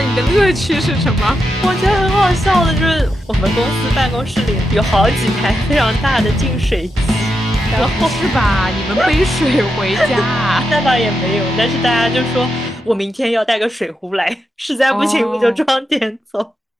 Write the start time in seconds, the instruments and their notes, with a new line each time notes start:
Already playing: fingered electric bass A1, distorted electric guitar A2
0.17 snare
0.27 fingered electric bass A#1, distorted electric guitar A#2, kick, open hi-hat
0.38 fingered electric bass E1, distorted electric guitar E2, kick
0.72 fingered electric bass E1, distorted electric guitar E2, snare
0.83 fingered electric bass E1, distorted electric guitar E2, high tom
0.94 fingered electric bass E1, distorted electric guitar E2, mid tom
1.05 fingered electric bass E1, distorted electric guitar E2, floor tom
1.17 fingered electric bass E1, distorted electric guitar E2, kick, open hi-hat, crash
1.29 fingered electric bass E1, distorted electric guitar E2, kick
1.40 fingered electric bass B1, distorted electric guitar B2, kick
1.63 snare, open hi-hat
1.86 fingered electric bass E1, distorted electric guitar E2, kick
1.97 fingered electric bass E1, distorted electric guitar E2, kick
2.08 fingered electric bass B1, distorted electric guitar B2, kick, open hi-hat
2.31 fingered electric bass E1, distorted electric guitar E2, kick
2.43 fingered electric bass G1, distorted electric guitar G2, kick
2.54 fingered electric bass E1, distorted electric guitar E2, snare, open hi-hat
2.65 fingered electric bass E1, distorted electric guitar E2, kick
2.77 fingered electric bass E1, distorted electric guitar E2, kick
3.00 kick, open hi-hat
3.34 fingered electric bass E1, distorted electric guitar E2, kick
3.45 fingered electric bass A1, distorted electric guitar A2, snare, open hi-hat
3.80 snare
3.91 fingered electric bass A#1, distorted electric guitar A#2, kick, open hi-hat
4.02 fingered electric bass E1, distorted electric guitar E2, kick
4.36 fingered electric bass E1, distorted electric guitar E2, snare, open hi-hat
4.47 fingered electric bass E1, distorted electric guitar E2, kick
4.59 fingered electric bass E1, distorted electric guitar E2, kick
4.70 fingered electric bass E1, distorted electric guitar E2, kick
4.82 fingered electric bass E1, distorted electric guitar E2, kick, open hi-hat
4.93 fingered electric bass E1, distorted electric guitar E2, kick
5.04 fingered electric bass B1, distorted electric guitar B2, kick, snare
5.27 snare, open hi-hat
5.50 fingered electric bass E1, distorted electric guitar E2, kick
5.61 fingered electric bass E1, distorted electric guitar E2, kick
5.72 fingered electric bass B1, distorted electric guitar B2, kick, open hi-hat
5.95 fingered electric bass E1, distorted electric guitar E2, kick
6.07 fingered electric bass G1, distorted electric guitar G2, kick
6.18 fingered electric bass E1, distorted electric guitar E2, snare, open hi-hat
6.29 fingered electric bass E1, distorted electric guitar E2, kick
6.41 fingered electric bass E1, distorted electric guitar E2, kick
6.63 kick, open hi-hat
6.97 fingered electric bass E1, distorted electric guitar E2, kick
7.08 fingered electric bass A1, distorted electric guitar A2, snare, open hi-hat
7.54 fingered electric bass G1, distorted electric guitar G2, kick, open hi-hat
7.66 fingered electric bass A1, distorted electric guitar A2, kick
7.77 fingered electric bass B1, distorted electric guitar B2, kick
7.88 fingered electric bass E1, distorted electric guitar E2, kick
8.00 snare, open hi-hat
8.22 fingered electric bass G1, distorted electric guitar G2, snare
8.33 fingered electric bass E1, distorted electric guitar E2, floor tom
8.45 fingered electric bass E1, distorted electric guitar E2 B2, kick, snare
8.49 distorted electric guitar E3
9.13 fingered electric bass E1, distorted electric guitar E2 B2, kick, crash
9.17 distorted electric guitar E3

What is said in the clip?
你的乐趣是什么？我觉得很好笑的，就是我们公司办公室里有好几台 非常大的净水机。然后不是吧？你们背水回家？啊？那倒也没有，但是大家就说我明天要带个水壶来，实在不行我就装点走。